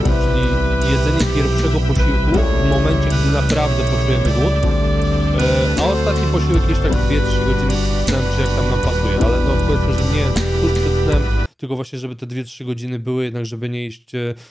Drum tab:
RD |xxxxxx|xxxxxx|xxxxxx|xxxxxx|
SD |---oo-|---o--|---oo-|---o--|
BD |o----o|o-----|o----o|o-----|

RD |xxxxxx|
SD |---oo-|
BD |o----o|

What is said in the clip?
czyli jedzenie pierwszego posiłku w momencie, gdy naprawdę poczujemy głód, E, a ostatni posiłek jest tak 2-3 godziny przed snem, czy jak tam nam pasuje, ale no powiedzmy, że nie tuż przed snem, tylko właśnie, żeby te 2-3 godziny były, jednak żeby nie iść e,